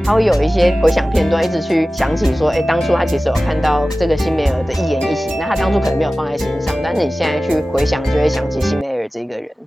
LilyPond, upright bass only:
\new Staff \with { instrumentName = "Upright bass" } { \clef bass \time 4/4 \key d \minor \tempo 4 = 109 a,,8 a,,4. e,4. a,,8 | d,8 d,4. a,,4. d,8 | e,8 e,4. c,4. c,8 | \key f \major f,2 c,16 r16 c,4 f,8 | }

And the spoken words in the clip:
他会有一些回想片段，一直去想起说，哎，当初他其实有看到这个辛梅尔的一言一行，那他当初可能没有放在心上，但是你现在去回想，就会想起辛梅尔这个人。